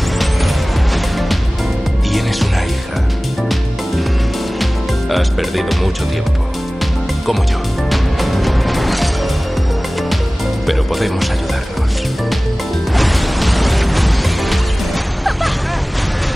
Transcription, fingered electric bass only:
0.08 muted fingered electric bass stroke
0.21 D2
0.49 D2
1.18 muted fingered electric bass stroke
1.31 F2
1.45 C2
1.59 A1
1.86 C2
2.41 C2
2.69 C2
2.96 G2
3.24 C3
3.37 A#2
3.65 A#2
3.93 E2
4.06 muted fingered electric bass stroke
4.20 A1
4.48 muted fingered electric bass stroke
4.61 A1
4.89 A1
5.57 muted fingered electric bass stroke
5.71 E2
5.98 D2
6.12 A2
6.26 D2
6.82 D2
7.09 D2
7.37 A1
7.64 A1
7.78 C2
8.05 C2
8.33 G2
8.47 muted fingered electric bass stroke
8.60 A1
8.88 muted fingered electric bass stroke
9.02 D2
9.29 D2
9.98 muted fingered electric bass stroke
10.12 F2
10.25 C2
10.39 A1
10.67 C2
11.22 C2
11.49 C2
11.77 G2
12.04 C3
12.18 A#2
12.46 A#2
12.73 E2
12.87 muted fingered electric bass stroke
13.01 A1
13.28 muted fingered electric bass stroke
13.42 A1
13.70 A1
14.25 E2

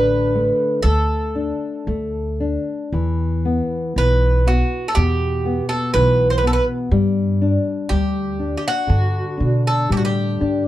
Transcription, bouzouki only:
Already playing: B4
0.82 A4
3.98 B4
4.48 F#4
4.88 A4
4.95 G4
5.69 A4
5.94 B4
6.30 C5
6.38 B4
6.47 A4
6.53 B4
7.89 G4
8.57 G4
8.68 F#4
9.67 A4
9.92 G4
9.97 F#4
10.05 G4

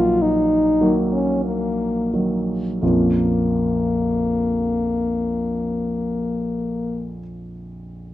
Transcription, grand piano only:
Already playing: A#1 D#3 F#3 A#3
0.81 D#3 F#3 A#3
2.13 D#3 F#3 A#3
2.82 A#1 F2 F3 A#3 C#4 F4

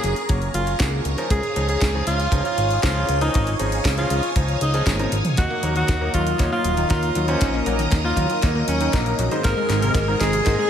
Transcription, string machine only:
Already playing: A#4 G#5 A#5 C#6
1.31 C#5 F5 G#5 D#6
5.37 A#4 D#5 A#5 D#6
9.44 G#5 C6

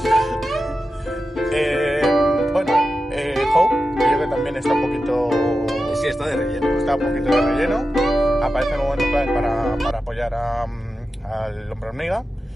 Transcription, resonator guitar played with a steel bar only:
0.05 C5
0.42 E5
2.03 D5
2.68 B4
3.36 A4
4.00 G4
4.65 B4
5.32 C5
5.68 D5
7.32 E5
7.97 D5
8.48 C5
8.61 B4
9.00 B4
9.80 D5

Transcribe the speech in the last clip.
Eh, bueno, eh, Hope, que yo que también está un poquito. Sí, está de relleno. Está un poquito de relleno. Aparece en un momento clave para, para apoyar a, mm, al hombre hormiga.